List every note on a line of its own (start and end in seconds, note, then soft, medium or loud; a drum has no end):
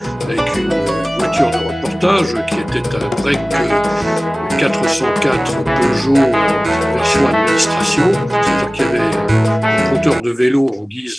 0.04 0.35 B1 medium
0.04 0.31 G#3 medium
0.04 0.31 G#4 medium
0.04 0.32 B4 medium
0.04 cowbell medium
0.04 high conga soft
0.04 maracas soft
0.21 cowbell loud
0.21 high conga soft
0.21 low conga medium
0.21 maracas medium
0.37 0.53 B1 medium
0.37 0.64 G#3 medium
0.37 0.54 D4 loud
0.37 0.64 G#4 medium
0.37 0.65 B4 medium
0.37 high conga soft
0.37 maracas soft
0.53 1.30 A1 medium
0.53 0.71 F#4 medium
0.53 cowbell medium
0.53 high conga medium
0.53 maracas medium
0.70 0.84 E3 medium
0.70 0.84 E4 medium
0.70 0.87 B4 medium
0.70 0.84 E5 loud
0.70 high conga soft
0.70 maracas soft
0.86 1.13 E3 medium
0.86 1.14 E4 medium
0.86 1.04 C#5 loud
0.86 1.14 E5 medium
0.86 cowbell loud
0.86 high conga soft
0.86 maracas medium
1.03 1.20 D5 loud
1.03 high conga soft
1.03 maracas soft
1.19 1.33 G#3 medium
1.19 1.33 G#4 medium
1.19 1.33 A4 medium
1.19 1.37 E5 medium
1.19 cowbell medium
1.19 high conga medium
1.19 maracas medium
1.36 1.82 E2 medium
1.36 1.63 E3 medium
1.36 1.63 E4 loud
1.36 1.63 E5 loud
1.36 1.53 F5 loud
1.36 cowbell medium
1.36 high conga soft
1.36 maracas soft
1.52 2.48 F#5 medium
1.52 cowbell loud
1.52 high conga soft
1.52 maracas medium
1.69 1.96 E3 loud
1.69 1.96 E4 loud
1.69 1.96 E5 medium
1.69 high conga soft
1.69 maracas soft
1.85 2.63 E2 medium
1.85 cowbell medium
1.85 high conga medium
1.85 maracas medium
2.02 2.29 G#3 medium
2.02 2.30 G#4 medium
2.02 2.30 B4 medium
2.02 high conga medium
2.02 maracas soft
2.18 cowbell loud
2.18 high conga soft
2.18 maracas medium
2.35 2.49 E3 medium
2.35 2.49 E4 loud
2.35 2.49 E5 loud
2.35 high conga soft
2.35 maracas soft
2.51 2.65 G#3 medium
2.51 2.66 G#4 medium
2.51 2.66 B4 medium
2.51 cowbell medium
2.51 high conga loud
2.51 maracas medium
2.68 2.99 B1 medium
2.68 2.95 G#3 medium
2.68 2.96 G#4 medium
2.68 2.96 B4 medium
2.68 cowbell medium
2.68 high conga soft
2.68 maracas soft
2.84 cowbell loud
2.84 high conga soft
2.84 low conga medium
2.84 maracas medium
3.01 3.17 B1 medium
3.01 3.29 G#3 medium
3.01 3.29 G#4 medium
3.01 3.29 B4 medium
3.01 high bongo medium
3.01 high conga soft
3.01 maracas soft
3.12 high bongo loud
3.17 3.95 A1 medium
3.17 cowbell medium
3.17 high conga medium
3.17 maracas medium
3.34 3.48 E3 medium
3.34 3.49 E4 medium
3.34 3.49 E5 medium
3.34 low bongo loud
3.34 high conga soft
3.34 maracas soft
3.51 3.78 C#3 medium
3.51 3.60 C#3 medium
3.51 3.78 E3 medium
3.51 3.60 E3 loud
3.51 3.78 E4 medium
3.51 3.79 E5 medium
3.51 cowbell loud
3.51 high conga soft
3.51 maracas medium
3.68 3.99 E3 medium
3.68 3.99 G#3 loud
3.68 high conga soft
3.68 maracas soft
3.84 4.11 A3 medium
3.84 4.12 G#4 medium
3.84 4.12 A4 medium
3.84 cowbell medium
3.84 high conga loud
3.84 maracas medium
4.00 4.47 E2 loud
4.00 4.28 E3 medium
4.00 4.17 F#3 medium
4.00 4.17 A3 loud
4.00 cowbell medium
4.00 high conga soft
4.00 maracas soft
4.16 4.31 E3 medium
4.16 4.35 E3 medium
4.16 4.35 G#3 loud
4.16 4.31 E4 medium
4.16 4.31 E5 medium
4.16 cowbell loud
4.16 high conga soft
4.16 maracas medium
4.34 4.67 F#3 medium
4.34 4.61 A3 medium
4.34 4.67 A3 loud
4.34 4.61 G#4 medium
4.34 4.61 A4 medium
4.34 high conga soft
4.34 maracas soft
4.50 5.27 E2 medium
4.50 4.68 C#3 medium
4.50 cowbell medium
4.50 high conga medium
4.50 maracas medium
4.67 4.94 E3 medium
4.67 4.83 E3 medium
4.67 4.83 G#3 loud
4.67 4.94 E4 medium
4.67 4.94 E5 medium
4.67 high conga medium
4.67 maracas soft
4.83 4.92 B2 medium
4.83 5.10 E3 medium
4.83 4.92 E3 loud
4.83 cowbell loud
4.83 maracas medium
5.00 5.31 E3 medium
5.00 5.27 G#3 medium
5.00 5.31 G#3 loud
5.00 5.27 G#4 medium
5.00 5.27 B4 medium
5.00 high conga soft
5.00 maracas soft
5.16 cowbell medium
5.16 high conga loud
5.16 maracas medium
5.32 5.63 B1 loud
5.32 5.49 D3 medium
5.32 5.59 E3 medium
5.32 5.49 F#3 loud
5.32 5.59 G#3 medium
5.32 5.59 G#4 medium
5.32 5.60 B4 medium
5.32 cowbell medium
5.32 high conga soft
5.32 maracas soft
5.49 5.58 B2 medium
5.49 5.58 E3 medium
5.49 cowbell loud
5.49 high conga soft
5.49 low conga medium
5.49 maracas medium
5.65 5.81 B1 medium
5.65 5.97 C#3 medium
5.65 5.97 E3 loud
5.65 5.92 G#3 medium
5.65 5.93 G#4 medium
5.65 5.93 B4 medium
5.65 high conga soft
5.65 low conga medium
5.65 maracas soft
5.82 6.59 A1 medium
5.82 6.00 C#3 medium
5.82 cowbell medium
5.82 high conga medium
5.82 maracas medium
5.99 6.12 G#3 medium
5.99 6.13 G#4 medium
5.99 6.13 A4 medium
5.99 high conga soft
5.99 maracas soft
6.15 6.42 C#3 medium
6.15 6.24 C#3 medium
6.15 6.42 E3 medium
6.15 6.24 E3 medium
6.15 6.43 E4 medium
6.15 6.43 E5 medium
6.15 cowbell loud
6.15 high conga soft
6.15 maracas medium
6.32 6.63 E3 medium
6.32 6.63 G#3 loud
6.32 high conga soft
6.32 maracas soft
6.48 6.75 A3 medium
6.48 6.75 G#4 medium
6.48 6.76 A4 medium
6.48 cowbell medium
6.48 high conga medium
6.48 maracas medium
6.65 7.11 E2 medium
6.65 6.91 E3 medium
6.65 6.96 F#3 medium
6.65 6.96 A3 loud
6.65 cowbell medium
6.65 high conga soft
6.65 maracas soft
6.81 6.95 E3 medium
6.81 6.95 E4 medium
6.81 6.95 E5 medium
6.81 cowbell loud
6.81 high conga soft
6.81 maracas medium
6.98 7.25 E3 medium
6.98 7.29 E3 medium
6.98 7.29 G#3 loud
6.98 7.25 G#4 medium
6.98 7.25 C#5 medium
6.98 high conga soft
6.98 maracas soft
7.14 7.91 E2 medium
7.14 7.32 C#3 medium
7.14 cowbell medium
7.14 high conga medium
7.14 maracas medium
7.30 7.57 E3 medium
7.30 7.62 E3 medium
7.30 7.62 A3 loud
7.30 7.58 E4 loud
7.30 7.58 E5 medium
7.30 high conga medium
7.30 maracas soft
7.47 7.74 E3 medium
7.47 cowbell loud
7.47 high conga soft
7.47 maracas medium
7.64 7.95 E3 medium
7.64 7.91 G#3 medium
7.64 7.95 G#3 loud
7.64 7.91 G#4 medium
7.64 7.91 B4 medium
7.64 high conga soft
7.64 maracas soft
7.80 cowbell medium
7.80 high conga loud
7.80 maracas medium
7.97 8.43 B1 loud
7.97 8.06 D3 medium
7.97 8.24 E3 medium
7.97 8.05 F#3 medium
7.97 8.24 G#3 medium
7.97 8.24 G#4 medium
7.97 8.24 B4 medium
7.97 cowbell medium
7.97 high conga soft
7.97 maracas soft
8.13 8.22 E3 medium
8.13 8.21 G#3 medium
8.13 cowbell loud
8.13 high conga soft
8.13 low conga medium
8.13 maracas medium
8.30 8.62 E3 medium
8.30 8.57 G#3 medium
8.30 8.61 G#3 loud
8.30 8.57 G#4 medium
8.30 8.57 B4 medium
8.30 high conga soft
8.30 maracas soft
8.46 9.23 A1 medium
8.46 8.64 C#3 medium
8.46 cowbell medium
8.46 high conga medium
8.46 maracas medium
8.62 8.76 G#3 medium
8.62 8.76 G#4 medium
8.62 8.76 A4 medium
8.62 high conga soft
8.62 maracas soft
8.79 9.06 C#3 medium
8.79 8.88 C#3 medium
8.79 9.06 E3 medium
8.79 8.88 E3 loud
8.79 9.06 E4 loud
8.79 9.06 E5 medium
8.79 cowbell loud
8.79 high conga soft
8.79 maracas medium
8.96 9.28 E3 medium
8.96 9.27 G#3 loud
8.96 high conga soft
8.96 maracas soft
9.11 9.39 A3 medium
9.11 9.39 G#4 medium
9.11 9.39 A4 medium
9.11 cowbell medium
9.11 high conga loud
9.11 maracas medium
9.28 9.75 A2 loud
9.28 9.55 E3 medium
9.28 9.45 F#3 medium
9.28 9.45 A3 medium
9.28 cowbell medium
9.28 high conga soft
9.28 maracas soft
9.45 9.59 E3 medium
9.45 9.54 E3 medium
9.45 9.54 G#3 medium
9.45 9.59 E4 medium
9.45 9.59 E5 medium
9.45 cowbell loud
9.45 high conga soft
9.45 maracas medium
9.62 9.93 F#3 medium
9.62 9.89 A3 medium
9.62 9.93 A3 loud
9.62 9.89 G#4 medium
9.62 9.89 A4 medium
9.62 high conga soft
9.62 maracas soft
9.78 10.20 E2 medium
9.78 9.95 C#3 medium
9.78 cowbell medium
9.78 high conga medium
9.78 maracas medium
9.95 10.20 E3 medium
9.95 10.20 E4 medium
9.95 10.20 E5 medium
9.95 high conga medium
9.95 maracas soft
10.11 10.19 B2 medium
10.11 10.20 E3 medium
10.11 10.19 E3 medium
10.11 cowbell loud
10.11 high conga soft
10.11 maracas medium